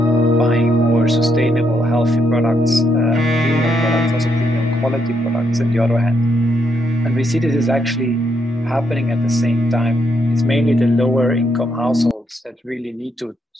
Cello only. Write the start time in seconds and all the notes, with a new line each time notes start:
3.14 D#3
3.65 E3
4.13 E3
4.61 G#3
5.10 G3
6.12 D#3
7.59 E3
8.08 D#3